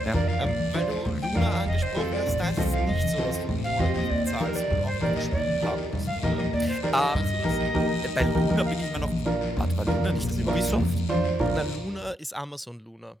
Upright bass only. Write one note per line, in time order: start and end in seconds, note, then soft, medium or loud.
0.14 0.38 F2 loud
0.44 0.56 A#1 medium
1.05 1.29 D2 medium
1.35 1.60 F2 loud
1.66 1.78 F1 medium
2.27 2.51 A1 medium
2.57 2.82 C2 loud
2.87 3.00 F1 loud
3.49 3.73 A1 medium
3.79 3.93 F2 medium
3.94 4.08 D#2 medium
4.10 4.22 D#2 medium
4.71 4.95 G2 medium
5.01 5.25 A#1 medium
5.32 5.44 D#2 medium
5.92 6.17 G2 medium
6.23 6.47 A#1 loud
6.53 6.65 D#2 loud
7.14 7.38 G2 medium
7.44 7.68 A#1 loud
7.74 7.86 D#2 loud
8.20 8.31 D#2 medium
8.35 8.46 D#2 medium
8.50 8.61 D#2 medium
8.96 9.58 A#1 medium
9.57 9.81 F2 loud
9.87 10.11 F2 medium
10.18 10.78 A#1 loud
10.78 11.03 F2 medium
11.09 11.34 F2 loud
11.39 11.54 A#1 medium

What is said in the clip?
Ja. Ähm, weil du Luna angesprochen hast, da ist es nicht so, dass du monatlich bezahlst und auch noch das Spiel haben musst, oder? Ähm, weißt du das? Bei Luna bin ich mir noch. Warte, war Luna nicht Ubisoft? Na, Luna ist Amazon Luna.